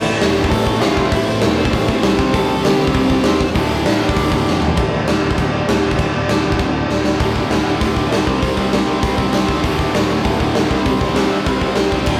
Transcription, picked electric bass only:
0.05 A1
0.21 E1
0.51 A1
0.67 A1
0.80 C2
1.12 A1
1.28 A1
1.42 E1
1.73 A1
1.89 A1
2.03 C2
2.19 C2
2.34 C2
2.48 C2
2.65 G1
2.95 C2
3.10 C2
3.24 E2
3.55 D1
3.69 D1
3.85 A1
4.17 D1
4.32 D1
4.48 F1
4.78 D1
4.92 D1
5.07 D1
5.23 D1
5.38 D1
5.68 D1
5.84 D1
5.99 D1
6.14 D1
6.29 D1
6.45 D1
6.59 D1
6.91 D1
7.06 D1
7.20 D1
7.50 D1
7.65 D1
7.81 D1
7.96 D1
8.10 D1
8.27 C2
8.42 C2
8.58 C2
8.71 C2
8.87 C2
9.03 C2
9.18 C2
9.32 C2
9.49 C#2
9.64 D1
9.93 D1
10.08 D1
10.25 D1
10.40 D1
10.54 D1
10.71 C2
10.86 C2
11.01 C2
11.15 C2
11.29 C2
11.47 C2
11.62 C2
11.76 C2
11.92 C#2
12.07 D1

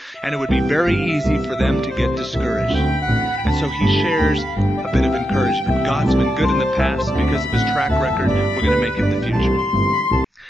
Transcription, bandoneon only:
0.15 E5
0.52 G5
0.79 F5
1.08 E5
1.64 D5
1.90 C5
2.17 E5
2.34 E5
2.74 G5
3.02 F#5
3.38 G5
3.48 A5
3.67 B5
4.78 D5
4.86 E5
5.13 F5
5.33 G5
5.70 E5
6.07 D5
6.44 C5
6.79 E5
6.98 C5
7.07 D5
7.35 E5
7.53 F#5
7.91 E5
8.27 D5
8.67 B4
9.02 D5
9.22 G5
9.33 A5
9.58 C6
9.93 B5
10.12 A5

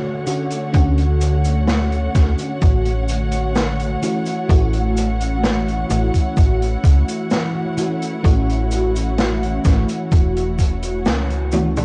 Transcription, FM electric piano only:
Already playing: D3 A3 C#4 F#4
0.26 D3 A3 C#4 F#4
0.72 D3 A3 C#4 F#4
2.14 D3 A3 C#4 F#4
4.02 E3 A3 C#4 F#4
4.48 E3 A3 C#4 F#4
5.89 E3 A3 C#4 F#4
7.77 E3 A3 C#4 F#4
8.23 E3 A3 C#4 F#4
9.65 E3 A3 C#4 F#4
11.52 E3 A3 C#4 F#4

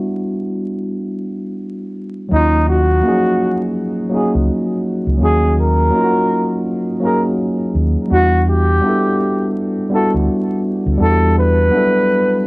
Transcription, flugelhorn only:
2.33 D#4
2.69 F#4
4.14 G#4
5.24 G#4
5.60 A#4
7.04 A#4
8.12 F#4
8.49 G4
9.94 A4
11.02 A4
11.38 B4

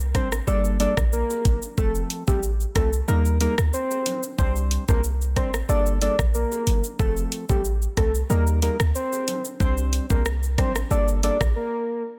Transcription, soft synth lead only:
0.15 C5
0.47 D5
0.80 D5
1.13 A#4
1.78 A4
2.28 G4
2.76 A4
3.08 A#4
3.41 A#4
3.73 C5
4.39 C5
4.89 A#4
5.37 C5
5.69 D5
6.02 D5
6.34 A#4
7.00 A4
7.50 G4
7.97 A4
8.30 A#4
8.63 A#4
8.95 C5
9.60 C5
10.10 A#4
10.58 C5
10.91 D5
11.23 D5
11.56 A#4

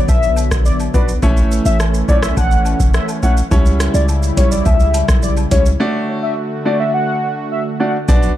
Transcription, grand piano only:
0.94 B3 D4 F#4 D5
1.23 A3 C#4 E4 C#5
2.08 A3 C#4 E4 C#5
3.23 A3 C#4 E4 C#5
3.51 G3 C#4 E4 C#5
4.37 G3 C#4 E4 C#5
5.51 G3 C#4 E4 C#5
5.80 A3 D4 F#4 D5
6.65 A3 D4 F#4 D5
7.80 A3 D4 F#4 D5
8.08 B3 D4 F#4 D5

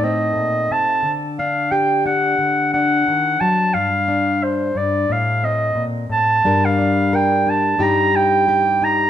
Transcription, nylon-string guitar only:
Already playing: A2 A3 D#4 A4
0.04 C4
0.36 A#2
0.71 C3
1.03 D3
1.39 D4
1.72 G4
2.06 D4
2.39 D3
2.74 D4
3.08 D#3
3.41 F#3
3.74 G2
4.08 D4
4.75 G2
5.09 A2
5.43 C4
5.75 A#2
6.09 A2
6.44 G2 G3 D4 A#4
6.79 D4
7.13 A#4
7.46 D4
7.78 G2 G3 D#4 G4
8.14 D#4
8.48 G4
8.82 D#4

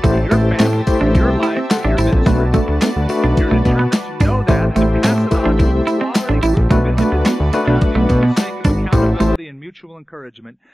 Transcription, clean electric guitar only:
0.04 A3
0.18 muted clean electric guitar stroke
0.31 A3
0.59 C4
0.73 muted clean electric guitar stroke
1.01 D4
1.15 muted clean electric guitar stroke
1.43 E4
1.57 C4
1.71 muted clean electric guitar stroke
1.85 D4
1.98 E4
2.26 A3
2.54 A3
2.68 muted clean electric guitar stroke
2.82 B3
3.10 muted clean electric guitar stroke
3.24 D4
3.51 A3
3.65 muted clean electric guitar stroke
3.79 B3
4.21 D4
4.48 A3
4.63 muted clean electric guitar stroke
4.76 A3
5.04 C4
5.18 muted clean electric guitar stroke
5.45 D4
5.59 muted clean electric guitar stroke
5.87 E4
6.01 C4
6.15 muted clean electric guitar stroke
6.29 D4
6.43 E4
6.71 A3
6.98 A3
7.12 muted clean electric guitar stroke
7.26 B3
7.54 muted clean electric guitar stroke
7.68 D4
7.95 A3
8.09 muted clean electric guitar stroke
8.23 B3
8.65 D4
8.93 A3
9.06 muted clean electric guitar stroke
9.20 A3

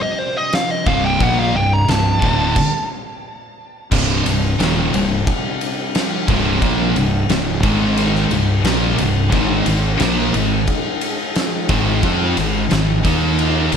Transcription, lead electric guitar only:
0.02 D#5
0.19 C5
0.37 D#5
0.55 F5
0.71 D#5
0.87 F5
1.06 G5
1.23 F#5
1.39 F5
1.56 G5
1.73 A#5
1.90 A5

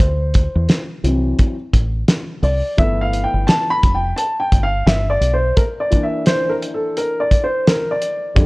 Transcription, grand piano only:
Already playing: C5
1.04 E3 F#3 C4
2.44 D5
2.77 E3 A3 B3 E5
3.01 F5
3.24 G5
3.47 A5
3.70 B5
3.95 G5
4.16 A5
4.40 G5
4.63 F5
4.87 E5
5.10 D5
5.34 C5
5.57 A#4
5.80 D5
5.91 E3 A#3 D4
6.03 E5
6.27 C5
6.49 A#4
6.74 A4
6.98 A#4
7.20 D5
7.44 C5
7.67 A#4
7.91 D5
8.35 G3 A3 D4

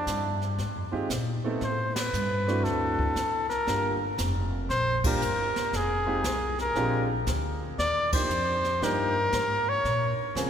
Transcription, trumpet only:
Already playing: D4
1.64 C5
1.95 B4
2.64 A4
3.50 A#4
4.70 C5
5.07 A#4
5.76 G#4
6.61 A#4
7.79 D5
8.14 C5
8.84 A#4
9.69 C#5

